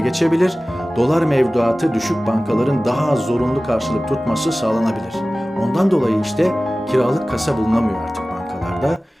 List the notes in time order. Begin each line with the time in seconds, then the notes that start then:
Already playing: G2 E3 A#3 E5 G5 A#5
0.02 G5
0.13 E5
0.25 E3 A#3 A#5
0.36 E5
0.46 F5
0.57 E5
0.68 F2 C6
0.80 F5
0.90 G#5
1.02 F5
1.13 F3 C4 C6
1.25 F5
1.37 G#5
1.48 F5
1.59 F3 C4 C6
1.70 F5
1.81 G5
1.92 F5
2.03 G#2 C6
2.14 D#5
2.25 G#5
2.36 D#5
2.48 D#3 C4 C6
2.59 D#5
2.71 G#5
2.82 D#5
2.93 D#3 C4 C6
3.05 D#5
3.16 F5
3.26 D#5
3.37 D#2 C6
3.48 D#5
3.58 G#5
3.70 D#5
3.81 D#3 C4 C6
3.93 D#5
4.04 G#5
4.15 D#5
4.27 D#3 C4 C6
4.37 D#5
4.49 F5
4.59 D#5
4.70 A#2 A#5
4.81 C#5
4.92 G5
5.03 C#5
5.13 G3 C#4 A#5
5.25 C#5
5.34 G5
5.45 C#5
5.56 G3 C#4 A#5
5.67 C#5
5.78 D#5
5.89 C#5
6.00 G#2 C6
6.11 D#5
6.22 G#5
6.33 D#5
6.44 G#3 C4 D#4 C6
6.56 D#5
6.66 G#5
6.76 D#5
6.88 G#3 C4 D#4 C6
6.98 D#5
7.08 F5
7.19 D#5
7.29 D#2 C#6
7.40 F#5
7.51 A#5
7.61 F#5
7.72 A#3 C#4 C#6
7.83 F#5
7.94 A#5
8.06 F#5
8.17 A#3 C#4 C#6
8.29 F#5
8.40 G#5
8.50 F#5
8.61 F2 C6
8.72 F5
8.82 A5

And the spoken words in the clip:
geçebilir. Dolar mevduatı düşük bankaların daha az zorunlu karşılık tutması sağlanabilir. Ondan dolayı işte kiralık kasa bulunamıyor artık bankalarda